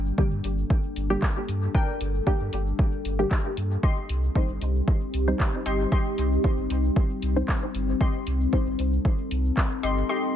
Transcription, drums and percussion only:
0.06 shaker soft
0.18 kick loud
0.18 shaker soft
0.44 closed hi-hat medium
0.44 shaker medium
0.58 shaker soft
0.70 kick loud
0.70 shaker soft
0.96 closed hi-hat medium
0.96 shaker medium
1.10 shaker soft
1.22 kick loud
1.22 clap medium
1.22 shaker soft
1.49 closed hi-hat medium
1.49 shaker medium
1.62 shaker soft
1.75 kick loud
1.75 shaker soft
2.01 closed hi-hat medium
2.01 shaker medium
2.15 shaker soft
2.27 kick loud
2.27 shaker soft
2.53 closed hi-hat medium
2.53 shaker medium
2.67 shaker soft
2.79 kick loud
2.79 shaker soft
3.05 closed hi-hat medium
3.05 shaker medium
3.19 shaker soft
3.31 kick loud
3.31 clap medium
3.31 shaker soft
3.57 closed hi-hat medium
3.57 shaker medium
3.71 shaker soft
3.83 kick loud
3.83 shaker soft
4.09 closed hi-hat medium
4.09 shaker medium
4.23 shaker soft
4.35 kick loud
4.35 shaker soft
4.62 closed hi-hat medium
4.62 shaker medium
4.75 shaker soft
4.88 kick loud
4.88 shaker soft
5.14 closed hi-hat medium
5.14 shaker medium
5.28 shaker soft
5.40 kick loud
5.40 clap medium
5.40 shaker soft
5.66 closed hi-hat medium
5.66 shaker medium
5.80 shaker soft
5.92 kick loud
5.92 shaker soft
6.18 closed hi-hat medium
6.18 shaker medium
6.32 shaker soft
6.44 kick loud
6.44 shaker soft
6.70 closed hi-hat medium
6.70 shaker medium
6.84 shaker soft
6.96 kick loud
6.96 shaker soft
7.22 closed hi-hat medium
7.22 shaker medium
7.36 shaker soft
7.49 kick loud
7.49 clap medium
7.49 shaker soft
7.75 closed hi-hat medium
7.75 shaker medium
7.89 shaker soft
8.01 kick loud
8.01 shaker soft
8.27 closed hi-hat medium
8.27 shaker medium
8.41 shaker soft
8.53 kick loud
8.53 shaker soft
8.79 closed hi-hat medium
8.79 shaker medium
8.93 shaker soft
9.05 kick loud
9.05 shaker soft
9.31 closed hi-hat medium
9.31 shaker medium
9.45 shaker soft
9.57 kick loud
9.57 clap medium
9.57 shaker soft
9.83 closed hi-hat medium
9.83 shaker medium
9.97 shaker soft
10.09 shaker soft

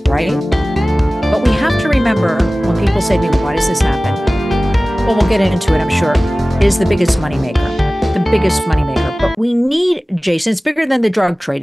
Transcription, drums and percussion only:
0.06 kick loud
0.06 closed hi-hat medium
0.17 closed hi-hat medium
0.29 closed hi-hat medium
0.41 closed hi-hat medium
0.52 kick loud
0.52 snare loud
0.64 closed hi-hat medium
0.76 closed hi-hat medium
0.88 closed hi-hat medium
0.99 kick loud
0.99 closed hi-hat medium
1.11 closed hi-hat soft
1.23 closed hi-hat medium
1.34 closed hi-hat medium
1.46 kick loud
1.46 snare loud
1.46 clap loud
1.58 closed hi-hat medium
1.70 closed hi-hat medium
1.81 closed hi-hat medium
1.93 kick loud
1.93 closed hi-hat medium
2.05 closed hi-hat medium
2.16 closed hi-hat medium
2.28 closed hi-hat medium
2.40 kick loud
2.40 snare loud
2.52 closed hi-hat medium
2.63 closed hi-hat medium
2.75 closed hi-hat medium
2.87 kick loud
2.87 closed hi-hat medium
2.98 closed hi-hat soft
3.10 closed hi-hat medium
3.22 closed hi-hat medium
3.33 kick loud
3.33 snare loud
3.33 clap loud
3.45 closed hi-hat medium
3.57 closed hi-hat medium
3.69 closed hi-hat medium
3.81 kick loud
3.81 closed hi-hat medium
3.92 closed hi-hat medium
4.04 closed hi-hat medium
4.16 closed hi-hat medium
4.27 kick loud
4.27 snare loud
4.39 closed hi-hat medium
4.51 closed hi-hat medium
4.63 closed hi-hat medium
4.74 kick loud
4.74 closed hi-hat medium
4.86 closed hi-hat soft
4.98 closed hi-hat medium
5.10 closed hi-hat medium
5.21 kick loud
5.21 snare loud
5.21 clap loud
5.33 closed hi-hat medium
5.45 closed hi-hat medium
5.56 closed hi-hat medium
5.68 kick loud
5.68 closed hi-hat medium
5.80 closed hi-hat medium
5.92 closed hi-hat medium
6.03 closed hi-hat medium
6.15 kick loud
6.15 snare loud
6.27 closed hi-hat medium
6.39 closed hi-hat medium
6.50 closed hi-hat medium
6.62 kick loud
6.62 closed hi-hat medium
6.74 closed hi-hat soft
6.86 closed hi-hat medium
6.97 closed hi-hat medium
7.09 kick loud
7.09 snare loud
7.09 clap loud
7.21 closed hi-hat medium
7.33 open hi-hat medium
7.44 closed hi-hat medium
7.56 kick loud
7.56 crash medium
7.79 kick medium
8.02 snare loud
8.73 kick medium
8.96 snare loud

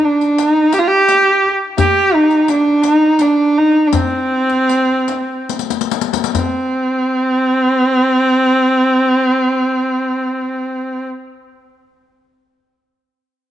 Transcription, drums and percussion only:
0.21 riq soft
0.21 tombak ka soft
0.38 riq soft
0.38 tombak tek medium
0.56 tombak ka soft
0.73 riq soft
0.73 tombak tek medium
1.08 riq soft
1.08 tombak tek medium
1.43 tombak ka soft
1.78 riq medium
1.78 tombak dum medium
2.30 riq soft
2.30 tombak ka soft
2.48 riq soft
2.48 tombak tek medium
2.67 tombak ka soft
2.83 riq soft
2.83 tombak tek medium
3.19 riq soft
3.19 tombak tek medium
3.58 tombak ka soft
3.93 riq medium
3.93 tombak dum medium
4.49 riq soft
4.49 tombak ka soft
4.69 riq soft
4.90 tombak ka soft
5.08 riq soft
5.08 tombak tek medium
5.49 riq soft
5.49 tombak tek soft
5.59 riq medium
5.70 riq medium
5.70 tombak ka medium
5.81 riq medium
5.91 riq medium
5.91 tombak tek medium
6.01 riq medium
6.13 riq medium
6.13 tombak ka medium
6.24 riq medium
6.35 riq medium
6.35 tombak dum medium

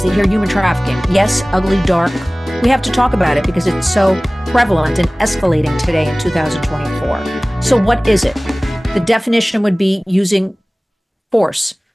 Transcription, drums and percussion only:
0.07 closed hi-hat medium
0.24 kick loud
0.24 cross-stick loud
0.46 closed hi-hat loud
0.86 closed hi-hat medium
1.04 kick loud
1.04 cross-stick loud
1.26 closed hi-hat medium
1.66 closed hi-hat medium
1.85 kick loud
1.85 snare medium
2.06 snare medium
2.15 snare medium
2.25 hi-hat pedal medium
2.47 closed hi-hat medium
2.64 kick loud
2.64 cross-stick loud
2.64 clap medium
2.87 closed hi-hat medium
3.26 closed hi-hat medium
3.44 kick medium
3.44 cross-stick loud
3.44 clap medium
3.66 closed hi-hat loud
4.07 closed hi-hat medium
4.24 kick loud
4.24 cross-stick loud
4.24 clap loud
4.46 closed hi-hat medium
4.86 closed hi-hat medium
5.03 kick loud
5.03 cross-stick loud
5.03 clap medium
5.25 closed hi-hat loud
5.66 closed hi-hat medium
5.84 kick loud
5.84 cross-stick loud
5.84 clap loud
6.05 closed hi-hat medium
6.46 closed hi-hat medium
6.63 kick loud
6.63 cross-stick loud
6.63 clap medium
6.85 closed hi-hat medium
7.26 closed hi-hat medium
7.43 kick loud
7.43 cross-stick loud
7.43 clap loud
7.65 closed hi-hat medium
8.05 cross-stick medium
8.05 closed hi-hat medium
8.23 kick loud
8.23 snare medium
8.23 clap medium
8.36 snare medium
8.49 snare loud
8.62 kick loud
8.62 snare medium
8.62 clap medium
8.85 kick loud
8.85 clap medium
8.85 crash medium

